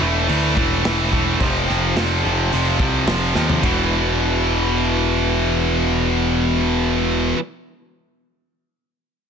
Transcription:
0.00 E1 A2 E3 A3
0.28 D2 A2 E3 A3, open hi-hat
0.55 E1 A2 E3 A3, kick
0.84 E1 A2 E3 A3, snare, open hi-hat
1.12 E1 A2 E3 A3, kick
1.39 F1 F2 C3 F3, kick, open hi-hat
1.67 F1 F2 C3 F3, snare
1.96 F1 F2 C3 F3, snare, open hi-hat
2.23 F1 F2 C3 F3
2.53 F1 F2 C3 F3, open hi-hat
2.79 C2 F2 C3 F3, kick
3.07 F1 F2 C3 F3, snare, open hi-hat
3.34 D#2 F2 C3 F3, snare
3.50 floor tom
3.62 E1 E2 B2, kick, crash
3.67 E3

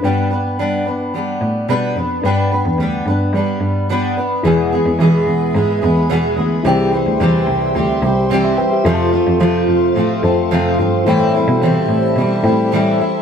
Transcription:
0.01 G2 G3 B3 D4 B4
0.05 B4 G5
0.31 B3 D4 B4
0.59 G3 B3 D4 B4
0.86 B3 D4 B4
1.14 G3 B3 D4 B4
1.41 A2
1.68 B2 G3 B3 D4 B4
1.96 F2 B3 D4 B4
2.22 G2 G3 B3 D4 B4
2.26 G5
2.52 B3 D4 B4
2.65 E2
2.79 D2 G3 B3 D4 B4
3.06 G2 B3 D4 B4
3.33 G3 B3 D4 B4
3.60 G2
3.89 G3 B3 D4 B4
4.17 B3 D4 B4
4.43 E2 B2 E3 G#3 B3 E4 G#4 B4 E5 B5
4.47 G#5
4.72 E3 G#3 B3 G#4
4.86 E2
4.99 E2 B2 E3 G#3 B3 G#4
5.27 E2
5.55 G#2 E3 G#3 B3 G#4
5.82 E2 E3 G#3 B3 G#4
6.09 E2 B2 E3 G#3 B3 G#4
6.37 D2 E3 G#3 B3 G#4
6.63 C2 C3 E3 G3 C4 E4 G4 C5 C6
6.67 G5
6.92 G3 C4 G4
7.06 D2
7.20 E2 C3 E3 G3 C4 G4
7.47 C2
7.74 D2 E3 G3 C4 G4
8.03 C2 G3 C4 G4
8.30 C3 E3 G3 C4 G4
8.44 E5 C6
8.57 G3 C4 G4 B4 G5
8.72 G4 E5
8.83 F2 C3 F3 A3 C4 F4 A4 C5 F5 G#5
8.94 A5
9.12 F3 A3 C4 F4
9.27 F2
9.40 F2 C3 F3 A3 C4 F4
9.68 F2
9.95 A2 F3 A3 C4 F4
10.22 F2 F3 A3 C4 F4 A4 C5 A5
10.51 F2 C3 F3 A3 C4 F4
10.78 G2 F3 A3 C4 F4
11.05 A2 E3 G3 C4 E4 G4 A4 C5 E5 A5
11.09 G5
11.34 G3 C4 E4
11.48 B2
11.61 A2 C3 E3 G3 C4 E4
11.89 A2
12.16 B2 E3 G3 C4 E4
12.43 A2 G3 C4 E4 A4 C5 G5
12.72 A2 E3 G3 C4 E4
12.99 G3 C4 E4

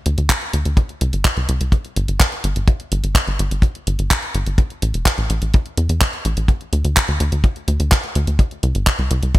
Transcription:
0.06 D2, closed hi-hat
0.18 D2, closed hi-hat
0.29 kick, clap, closed hi-hat
0.42 closed hi-hat
0.53 D2, closed hi-hat
0.65 D2, closed hi-hat
0.77 kick, closed hi-hat
0.89 closed hi-hat
1.01 C2, closed hi-hat
1.13 G1, closed hi-hat
1.25 kick, clap, closed hi-hat
1.37 C2, closed hi-hat
1.49 C2, closed hi-hat
1.61 C2, closed hi-hat
1.72 kick, closed hi-hat
1.85 closed hi-hat
1.96 G1, closed hi-hat
2.08 G1, closed hi-hat
2.20 kick, clap, closed hi-hat
2.32 closed hi-hat
2.44 G1, closed hi-hat
2.56 G1, closed hi-hat
2.68 kick, closed hi-hat
2.80 closed hi-hat
2.92 G1, closed hi-hat
3.04 G1, closed hi-hat
3.15 kick, clap, closed hi-hat
3.27 G1, closed hi-hat
3.39 G1, closed hi-hat
3.51 G1, closed hi-hat
3.62 kick, closed hi-hat
3.75 closed hi-hat
3.87 G1, closed hi-hat
3.99 G1, closed hi-hat
4.11 kick, clap, closed hi-hat
4.23 closed hi-hat
4.35 G1, closed hi-hat
4.46 G1, closed hi-hat
4.58 kick, closed hi-hat
4.70 closed hi-hat
4.82 A1, closed hi-hat
4.94 E1, closed hi-hat
5.06 kick, clap, closed hi-hat
5.18 A1, closed hi-hat
5.30 A1, closed hi-hat
5.42 A1, closed hi-hat
5.54 kick, closed hi-hat
5.66 closed hi-hat
5.77 E2, closed hi-hat
5.89 E2, closed hi-hat
6.01 kick, clap, closed hi-hat
6.13 closed hi-hat
6.25 A1, closed hi-hat
6.37 A1, closed hi-hat
6.48 kick, closed hi-hat
6.61 closed hi-hat
6.73 D2, closed hi-hat
6.84 D2, closed hi-hat
6.97 kick, clap, closed hi-hat
7.08 D2, closed hi-hat
7.20 D2, closed hi-hat
7.32 D2, closed hi-hat
7.44 kick, closed hi-hat
7.56 closed hi-hat
7.68 D2, closed hi-hat
7.80 D2, closed hi-hat
7.92 kick, clap, closed hi-hat
8.04 closed hi-hat
8.15 D2, closed hi-hat
8.27 D2, closed hi-hat
8.39 kick, closed hi-hat
8.51 closed hi-hat
8.63 C2, closed hi-hat
8.75 G1, closed hi-hat
8.87 kick, clap, closed hi-hat
8.99 C2, closed hi-hat
9.11 C2, closed hi-hat
9.23 C2, closed hi-hat
9.35 kick, closed hi-hat

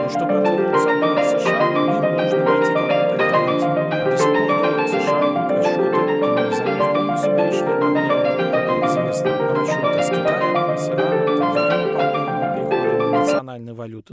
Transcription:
Already playing: C2 D3 F3 G3 A3 A#3
0.01 D4
0.15 F3 F5
0.29 G3 A4 D5
0.44 F4 A5
0.58 A#3 G4
0.72 C2 D3 D4 A#4 C6
0.87 G4 A#5
1.01 F3 D#5 D6
1.16 A#3 G4 D5 F5
1.31 A#4
1.45 F3 G4 D#5
1.59 D3 F4 D#5 C6
1.74 D4 D6
1.88 D#3 F5
2.02 F3 G4 D#5
2.18 D#4 G5
2.31 A#3 G4
2.46 D3 D4 A#4 C6
2.61 G4 A#5
2.75 F3 D#5 D6
2.89 A#3 G4 D5 F5
3.04 A#4
3.18 F3 G4 D#5
3.33 D3 F4 D#5 C6
3.47 D4 D6
3.62 D#3 F5
3.76 F3 G4 D#5
3.90 D#4 G5
4.05 A#3 G4
4.19 C2 D3 D4 A4 C6
4.34 A4 A#5
4.48 G3 D5 D6
4.62 A#3 A4 C5 G5
4.77 A#4 A5
4.91 G3 G4 F5
5.06 D3 G4 D5 C6
5.20 D4 D6
5.35 F3 F5
5.49 G3 A4 D5
5.63 F4 A5
5.78 A#3 G4
5.92 D3 D4 A4 C6
6.07 A4 A#5
6.21 G3 D5 D6
6.36 A#3 A4 C5 G5
6.50 A#4 A5
6.65 G3 G4 F5
6.79 D3 G4 D5 C6
6.94 D4 D6
7.09 F3 F5
7.23 G3 A4 D5
7.37 F4 A5
7.52 A#3 G4
7.66 C2 D3 A#4
7.80 D4 C6
7.95 F3 G4 D#5 A#5
8.09 A#3 D5 D6
8.24 G4 F5
8.38 F3 G4 A#4 G5
8.53 D3 D#5
8.67 F4 C6
8.81 D#3 D4 F5 D6
8.97 F3 D#5
9.10 G4
9.25 A#3 D#4 G4 G5
9.39 D3 A#4
9.53 D4 C6
9.68 F3 G4 D#5 A#5
9.83 A#3 D5 D6
9.97 G4 F5
10.11 F3 G4 A#4 G5
10.25 D3 D#5
10.41 F4 C6
10.54 D#3 D4 F5 D6
10.68 F3 D#5
10.84 G4
10.98 A#3 D#4 G4 G5
11.12 D2 D3 A4
11.27 D4 D6
11.41 G3 A4 F5 C6
11.55 C4 D5 F6
11.70 A4 G5
11.85 G3 G4 C5
11.98 D3 F5
12.13 G4 D6
12.27 F3 D4 G5
12.42 G3 F5
12.57 A4
12.71 C4 F4 G4 A5
12.84 D3 A4
12.99 D4 D6
13.13 G3 A4 F5 C6
13.27 C4 D5 F6

